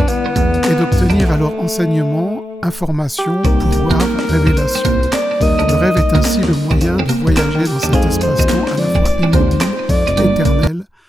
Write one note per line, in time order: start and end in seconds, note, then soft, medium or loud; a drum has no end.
0.00 1.16 D3 medium
0.00 1.16 G3 medium
0.00 1.17 B3 medium
0.00 0.10 D4 loud
0.00 1.17 E4 medium
0.08 1.10 B3 loud
0.08 muted clean electric guitar stroke soft
0.08 closed hi-hat medium
0.08 tambourine medium
0.26 0.33 B3 medium
0.36 0.58 E2 medium
0.36 0.48 A3 medium
0.36 kick medium
0.36 closed hi-hat medium
0.36 tambourine medium
0.54 closed hi-hat medium
0.64 0.76 B3 medium
0.64 snare loud
0.64 clap medium
0.64 closed hi-hat medium
0.64 tambourine loud
0.81 muted clean electric guitar stroke soft
0.92 1.06 G2 loud
0.92 kick medium
0.92 open hi-hat medium
0.92 tambourine medium
1.10 1.18 E2 loud
1.10 2.85 A3 loud
1.10 1.16 D4 medium
1.10 closed hi-hat medium
1.20 kick loud
1.20 snare medium
3.18 4.04 G4 loud
3.44 3.81 C2 loud
3.44 5.36 G3 medium
3.44 5.37 A#3 medium
3.44 3.57 C4 medium
3.44 5.37 C4 medium
3.44 5.37 D#4 medium
3.44 5.38 A#4 medium
3.44 kick loud
3.44 closed hi-hat medium
3.44 tambourine medium
3.72 muted clean electric guitar stroke soft
3.72 closed hi-hat medium
3.72 tambourine medium
3.90 3.98 A#1 medium
3.90 3.97 A#3 medium
3.90 kick loud
3.90 closed hi-hat medium
4.00 4.12 A#3 medium
4.00 4.60 A#4 loud
4.00 snare loud
4.00 clap loud
4.00 closed hi-hat medium
4.00 tambourine loud
4.19 muted clean electric guitar stroke soft
4.19 snare medium
4.29 4.51 D#2 medium
4.29 open hi-hat medium
4.47 4.53 C4 medium
4.47 kick medium
4.47 closed hi-hat soft
4.57 5.16 C5 loud
4.57 muted clean electric guitar stroke soft
4.57 closed hi-hat medium
4.57 tambourine medium
4.75 4.82 C4 medium
4.85 5.07 C2 loud
4.85 4.97 A#3 medium
4.85 kick loud
4.85 closed hi-hat medium
4.85 tambourine medium
5.03 closed hi-hat medium
5.13 5.25 C4 medium
5.13 5.44 D5 loud
5.13 snare loud
5.13 clap loud
5.13 closed hi-hat loud
5.13 tambourine medium
5.31 muted clean electric guitar stroke soft
5.40 5.55 D#2 loud
5.40 7.61 G3 medium
5.40 7.61 A#3 medium
5.40 7.61 D#4 medium
5.40 7.62 A#4 medium
5.40 6.54 D#5 loud
5.40 kick medium
5.40 open hi-hat medium
5.40 tambourine medium
5.59 5.67 D2 loud
5.59 5.66 D4 medium
5.59 closed hi-hat medium
5.69 5.83 D#2 loud
5.69 5.81 D#4 medium
5.69 closed hi-hat medium
5.69 tambourine medium
5.97 muted clean electric guitar stroke soft
5.97 kick loud
5.97 closed hi-hat medium
5.97 tambourine medium
6.15 6.23 D2 medium
6.15 6.21 A#3 medium
6.15 kick medium
6.15 closed hi-hat medium
6.25 6.37 A#3 medium
6.25 snare loud
6.25 clap loud
6.25 closed hi-hat medium
6.25 tambourine loud
6.43 6.51 D#2 loud
6.43 muted clean electric guitar stroke soft
6.43 snare medium
6.53 open hi-hat medium
6.71 6.79 D#2 loud
6.71 6.78 C4 medium
6.71 kick loud
6.71 closed hi-hat soft
6.81 7.03 F2 loud
6.81 muted clean electric guitar stroke soft
6.81 closed hi-hat medium
6.81 tambourine medium
6.99 7.06 C4 medium
7.09 7.21 A#3 loud
7.09 closed hi-hat medium
7.09 tambourine medium
7.27 7.35 D#2 medium
7.27 kick loud
7.27 closed hi-hat medium
7.37 7.49 C4 medium
7.37 7.69 A#4 loud
7.37 snare loud
7.37 clap medium
7.37 closed hi-hat loud
7.37 tambourine loud
7.55 7.63 D#3 medium
7.55 muted clean electric guitar stroke soft
7.65 7.94 G4 medium
7.65 open hi-hat medium
7.65 tambourine medium
7.83 7.91 D#2 medium
7.83 7.90 D4 medium
7.83 closed hi-hat medium
7.92 8.29 F2 loud
7.92 9.30 G#3 medium
7.92 9.30 C4 medium
7.92 9.30 D#4 medium
7.92 8.05 F4 medium
7.92 9.31 F4 medium
7.92 8.20 G#4 medium
7.92 9.31 C5 medium
7.92 kick loud
7.92 closed hi-hat medium
7.92 tambourine medium
8.21 8.80 C5 loud
8.21 muted clean electric guitar stroke soft
8.21 closed hi-hat medium
8.21 tambourine medium
8.39 8.47 D#2 medium
8.39 8.46 D#4 medium
8.39 kick loud
8.39 closed hi-hat medium
8.49 8.61 A#3 medium
8.49 snare loud
8.49 clap loud
8.49 closed hi-hat medium
8.49 tambourine loud
8.67 muted clean electric guitar stroke soft
8.67 snare medium
8.77 8.99 F2 medium
8.77 9.34 D5 loud
8.77 open hi-hat medium
8.95 9.02 C4 medium
8.95 kick medium
8.95 closed hi-hat soft
9.05 muted clean electric guitar stroke soft
9.05 closed hi-hat medium
9.05 tambourine medium
9.23 9.30 C4 medium
9.33 9.55 D#2 loud
9.33 10.17 G#3 medium
9.33 9.45 A#3 loud
9.33 10.18 C4 soft
9.33 10.18 D#4 soft
9.33 10.17 F4 soft
9.33 10.18 C5 medium
9.33 9.60 C5 medium
9.33 kick medium
9.33 closed hi-hat medium
9.33 tambourine medium
9.51 closed hi-hat medium
9.61 9.73 C4 medium
9.61 9.92 C5 loud
9.61 snare loud
9.61 clap loud
9.61 closed hi-hat medium
9.61 tambourine loud
9.79 muted clean electric guitar stroke soft
9.89 10.04 F2 loud
9.89 10.45 D5 loud
9.89 kick medium
9.89 open hi-hat medium
9.89 tambourine medium
10.07 10.15 F1 loud
10.07 10.14 D#4 medium
10.07 closed hi-hat medium
10.17 10.32 G1 loud
10.17 10.67 G3 medium
10.17 10.29 G3 medium
10.17 10.67 A#3 medium
10.17 10.67 D4 medium
10.17 10.67 F4 medium
10.17 10.67 A#4 medium
10.17 closed hi-hat medium
10.17 tambourine medium
10.45 10.67 D5 loud
10.45 muted clean electric guitar stroke soft
10.45 kick loud
10.45 closed hi-hat medium
10.45 tambourine medium
10.63 10.67 F1 loud
10.63 10.67 A#3 medium
10.63 kick loud
10.63 closed hi-hat medium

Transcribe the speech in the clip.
et d'obtenir alors enseignement, information, pouvoir, révélation. Le rêve est ainsi le moyen de voyager dans cet espace-temps à la fois immobile, éternel,